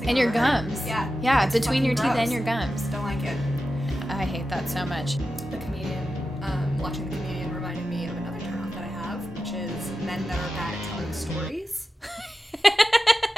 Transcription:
0.04 fingered electric bass D#1, distorted electric guitar D#2 A#2, steel-string acoustic guitar D#3 A#3 D#4 F#4, kick, closed hi-hat
0.22 snare
0.36 fingered electric bass D#1, distorted electric guitar D#2 A#2, steel-string acoustic guitar A#3 D#4 F#4
0.53 fingered electric bass D#2, kick
0.69 distorted electric guitar D#2 C3, steel-string acoustic guitar D#3 A#3 D#4 F#4, snare, closed hi-hat
1.00 distorted electric guitar D#2 C3
1.32 distorted electric guitar D#2 C#3, fingered electric bass D#2, steel-string acoustic guitar D#3 A#3 D#4 F#4, kick, closed hi-hat
1.64 fingered electric bass A#1, distorted electric guitar D#2 C#3, steel-string acoustic guitar A#3 D#4 F#4, kick
1.97 distorted electric guitar D#2 C3, steel-string acoustic guitar D#3 A#3 D#4 F#4, snare, closed hi-hat
2.29 distorted electric guitar D#2 C3, steel-string acoustic guitar A#3 D#4 F#4
2.61 fingered electric bass C#2, steel-string acoustic guitar C#3 F3 G#3 C#4 F4, distorted electric guitar C#3 G#3, kick, closed hi-hat
2.93 distorted electric guitar C#3 G#3, steel-string acoustic guitar G#3 C#4 F4
3.10 fingered electric bass C#2, kick
3.25 steel-string acoustic guitar C#3 F3 G#3 C#4 F4, distorted electric guitar C#3 A#3, snare, closed hi-hat
3.58 distorted electric guitar C#3 A#3
3.89 fingered electric bass C#2, distorted electric guitar C#3 B3, steel-string acoustic guitar F3 G#3 C#4 F4, kick, closed hi-hat
4.22 fingered electric bass C#2, distorted electric guitar C#3 B3, steel-string acoustic guitar G#3 C#4 F4, kick
4.54 steel-string acoustic guitar C#3 F3 G#3 C#4 F4, distorted electric guitar C#3 A#3, snare, closed hi-hat
4.87 distorted electric guitar C#3 A#3, steel-string acoustic guitar G#3 C#4 F4
5.19 fingered electric bass D#1, distorted electric guitar D#2 A#2, steel-string acoustic guitar D#3 A#3 D#4 F#4, kick, closed hi-hat
5.50 fingered electric bass D#1, distorted electric guitar D#2 A#2, steel-string acoustic guitar A#3 D#4 F#4
5.67 fingered electric bass D#2, kick
5.83 distorted electric guitar D#2 C3, steel-string acoustic guitar D#3 A#3 D#4 F#4, snare, closed hi-hat
6.15 distorted electric guitar D#2 C3
6.47 fingered electric bass D#2, distorted electric guitar D#2 C#3, steel-string acoustic guitar D#3 A#3 D#4 F#4, kick, closed hi-hat
6.79 fingered electric bass A#1, distorted electric guitar D#2 C#3, steel-string acoustic guitar A#3 D#4 F#4, kick
7.10 distorted electric guitar D#2 C3, steel-string acoustic guitar D#3 A#3 D#4 F#4, snare, closed hi-hat
7.43 distorted electric guitar D#2 C3, steel-string acoustic guitar A#3 D#4 F#4
7.74 steel-string acoustic guitar A#2 F3 A#3 C#4 F4, distorted electric guitar A#2 F3
8.06 distorted electric guitar A#2 F3, steel-string acoustic guitar A#3 C#4 F4
8.39 steel-string acoustic guitar A#2 F3 A#3 C#4 F4, distorted electric guitar A#2 G3
8.72 distorted electric guitar A#2 G3
9.03 distorted electric guitar A#2 G#3, steel-string acoustic guitar F3 A#3 C#4 F4
9.34 distorted electric guitar A#2 G#3, steel-string acoustic guitar A#3 C#4 F4
9.66 steel-string acoustic guitar A#2 F3 A#3 C#4 F4, distorted electric guitar A#2 G3, snare
9.85 snare
9.98 distorted electric guitar A#2 G3, steel-string acoustic guitar A#3 C#4 F4, snare
10.17 snare
10.32 fingered electric bass D#1, distorted electric guitar D#2, kick, crash
10.65 fingered electric bass G#1, distorted electric guitar G#2
10.82 snare
10.97 fingered electric bass D#1, distorted electric guitar D#2, snare, closed hi-hat
11.29 fingered electric bass D#2, distorted electric guitar D#3
11.46 snare

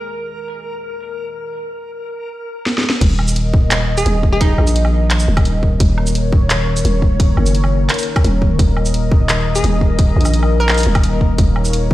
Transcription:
Already playing: analog synth pad D#3 A#3 G#4 D#5, synth texture A#4
2.66 snare
2.78 snare
2.81 snare
2.84 snare
2.90 snare
3.01 808-style bass D#1, analog synth pad D#3 A#3 A#4 D#5, kick, closed hi-hat, crash
3.19 low woodblock
3.28 shaker
3.36 closed hi-hat
3.54 kick
3.71 clap, closed hi-hat, shaker
3.98 synth pluck G#4, closed hi-hat, shaker
4.06 808-style bass D#1, closed hi-hat
4.23 kick
4.33 synth pluck G#4
4.41 synth pluck D#4, kick, closed hi-hat
4.58 808-style bass A#1, low woodblock
4.67 closed hi-hat, shaker
4.76 closed hi-hat
4.85 low woodblock
5.11 clap, closed hi-hat
5.20 shaker
5.28 808-style bass D#1
5.37 kick, closed hi-hat, low woodblock
5.45 closed hi-hat
5.63 kick
5.80 808-style bass D#1, analog synth pad C#5, kick, closed hi-hat
5.98 low woodblock
6.07 shaker
6.15 closed hi-hat
6.33 kick
6.50 clap, closed hi-hat, shaker
6.77 closed hi-hat, shaker
6.85 808-style bass D#1, closed hi-hat
7.02 kick
7.20 kick, closed hi-hat
7.37 808-style bass F#1, low woodblock
7.46 closed hi-hat, shaker
7.55 closed hi-hat
7.64 low woodblock
7.89 clap, closed hi-hat
7.94 closed hi-hat
7.99 closed hi-hat, shaker
8.03 closed hi-hat
8.16 kick, closed hi-hat, low woodblock
8.24 808-style bass D#1, closed hi-hat
8.42 kick
8.59 808-style bass D#1, analog synth pad D#5, kick, closed hi-hat
8.77 low woodblock
8.86 shaker
8.94 closed hi-hat
9.12 kick
9.29 clap, closed hi-hat, shaker
9.56 synth pluck G#4, closed hi-hat, shaker
9.64 808-style bass D#1, closed hi-hat
9.81 kick
9.99 kick, closed hi-hat
10.16 808-style bass A#1
10.21 closed hi-hat
10.25 low woodblock, shaker
10.34 closed hi-hat
10.43 low woodblock
10.60 synth pluck A#4
10.69 clap, closed hi-hat
10.72 closed hi-hat
10.74 closed hi-hat
10.78 closed hi-hat, shaker
10.80 closed hi-hat
10.83 808-style bass D#1, closed hi-hat
10.95 kick, closed hi-hat, low woodblock
11.03 closed hi-hat
11.21 kick
11.38 808-style bass D#1, analog synth pad C#5, kick, closed hi-hat
11.56 low woodblock
11.65 shaker
11.73 closed hi-hat

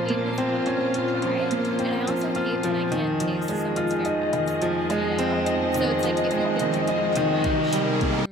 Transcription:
Already playing: cello section A#2, grand piano F3 A#3 C4 F4 A#4, string section A#3 F4 C5
0.09 grand piano A#3, closed hi-hat
0.38 grand piano C4, closed hi-hat
0.66 grand piano C#4, closed hi-hat
0.94 grand piano F4, closed hi-hat
1.22 grand piano F3, closed hi-hat
1.51 grand piano A#3, closed hi-hat
1.65 closed hi-hat
1.79 grand piano C4, closed hi-hat
2.07 grand piano F3, closed hi-hat
2.21 closed hi-hat
2.35 grand piano F4, closed hi-hat
2.63 grand piano F3, closed hi-hat
2.92 string section F2 F3 G#4 D#5, grand piano D#3, closed hi-hat, riser
3.20 grand piano F3, closed hi-hat
3.48 grand piano G#3, closed hi-hat
3.76 grand piano F4, closed hi-hat
3.91 closed hi-hat
4.05 grand piano D#4, closed hi-hat
4.33 grand piano D#3, closed hi-hat, low woodblock
4.48 closed hi-hat
4.62 grand piano F3, closed hi-hat
4.90 grand piano G#3, closed hi-hat, low woodblock
5.19 grand piano C4, closed hi-hat
5.32 low woodblock
5.46 grand piano D#4, closed hi-hat
5.74 grand piano D#3, closed hi-hat
6.03 grand piano F3, closed hi-hat
6.17 closed hi-hat
6.31 grand piano G#3, closed hi-hat
6.45 low woodblock
6.59 grand piano D#3, closed hi-hat
6.74 closed hi-hat
6.88 grand piano D#4, closed hi-hat
7.16 grand piano D#3, closed hi-hat
7.44 string section C3 G3 A#4, grand piano D#3, kick, closed hi-hat
7.73 grand piano G3, closed hi-hat
8.01 grand piano A#3, kick, closed hi-hat

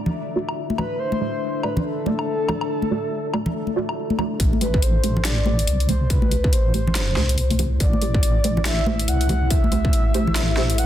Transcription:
Already playing: ambient pad D4 A4 E5
0.06 low conga
0.36 synth stab A3 F#4 D5
0.49 low woodblock
0.70 high conga
0.78 synth stab A3 F#4 D5, soft synth lead B4, low conga, low woodblock
0.99 ambient pad A4, soft synth lead C5
1.12 high conga
1.21 synth stab A3 F#4 D5
1.63 synth stab A3 F#4 D5, soft synth lead B4, low woodblock
1.77 low conga
1.85 soft synth lead A4
2.06 synth stab A3 F#4 D5, high conga
2.19 low woodblock
2.49 synth stab A3 F#4 D5, low conga, low woodblock
2.61 low woodblock
2.82 high conga
2.91 synth stab A3 F#4 D5
3.34 synth stab A3 F#4 D5, low woodblock
3.46 low conga
3.67 high conga
3.76 synth stab A3 F#4 D5
3.89 low woodblock
4.10 high conga
4.19 synth stab A3 F#4 D5, low conga, low woodblock
4.40 wobble bass A1, ambient pad A3 E4 A4, kick, closed hi-hat
4.53 high conga
4.61 synth stab A3 G4 C5, soft synth lead B4, closed hi-hat
4.74 kick
4.82 soft synth lead C5, closed hi-hat
5.04 synth stab A3 G4 C5, closed hi-hat
5.17 low conga
5.25 soft synth lead D5, snare, closed hi-hat
5.46 synth stab A3 G4 C5, high conga
5.59 closed hi-hat
5.67 wobble bass C2, closed hi-hat
5.80 closed hi-hat
5.89 synth stab A3 G4 C5, soft synth lead C5, closed hi-hat, low conga
6.10 soft synth lead B4, kick, closed hi-hat
6.22 high conga
6.31 synth stab A3 G4 C5, closed hi-hat
6.44 kick
6.53 wobble bass A1, soft synth lead C5, closed hi-hat
6.74 synth stab A3 G4 C5, closed hi-hat
6.87 low conga
6.95 snare, closed hi-hat
7.17 wobble bass C2, synth stab A3 G4 C5, snare
7.29 closed hi-hat
7.38 closed hi-hat
7.50 closed hi-hat, high conga
7.59 synth stab A3 G4 C5, closed hi-hat, low conga
7.80 wobble bass A1, ambient pad A4, soft synth lead D5, kick, closed hi-hat
7.93 high conga
8.02 synth stab A3 G4 C5, closed hi-hat
8.14 kick
8.23 closed hi-hat
8.44 synth stab A3 G4 C5, closed hi-hat
8.57 low conga
8.65 soft synth lead E5, snare, closed hi-hat
8.87 synth stab A3 G4 C5, high conga
8.99 closed hi-hat
9.08 wobble bass C2, soft synth lead F#5, closed hi-hat
9.21 closed hi-hat
9.29 synth stab A3 G4 C5, closed hi-hat, low conga
9.50 soft synth lead E5, kick, closed hi-hat
9.64 high conga
9.72 synth stab A3 G4 C5, closed hi-hat
9.85 kick
9.93 wobble bass A1, closed hi-hat
10.14 synth stab A3 G4 C5, closed hi-hat
10.27 low conga
10.36 snare, closed hi-hat
10.57 synth stab A3 G4 C5, snare
10.70 closed hi-hat
10.78 soft synth lead F#5, closed hi-hat

